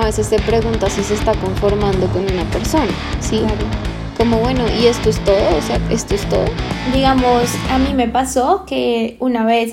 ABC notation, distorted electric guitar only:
X:1
M:4/4
L:1/16
Q:1/4=126
K:C#m
V:1 name="Distorted electric guitar" clef=bass
[C,,G,,]2 z [C,,G,,] [C,,G,,] [C,,G,,] [C,,G,,] [E,,B,,] [=D,,A,,=D,]2 [C,,G,,] [C,,G,,]2 [C,,G,,] [C,,G,,] [C,,G,,] | [C,,G,,]2 z [C,,G,,] [C,,G,,] [C,,G,,] [C,,G,,] [E,,B,,] [=D,,A,,=D,]2 [C,,G,,] [C,,G,,]2 [C,,G,,] [C,,G,,] [C,,G,,] | [A,,E,]2 z [A,,E,] [A,,E,] [A,,E,] [A,,E,] [B,,F,] [A,,E,A,]2 [A,,E,] [A,,E,] [E,B,] [A,,E,] [A,,E,A,]2 | [A,,E,]2 z [A,,E,] [A,,E,] [A,,E,] [A,,E,] [B,,F,] [A,,E,A,]2 [A,,E,] [A,,E,] [E,B,] [A,,E,] [A,,E,A,]2 |
[C,,G,,C,]2 z12 z2 |]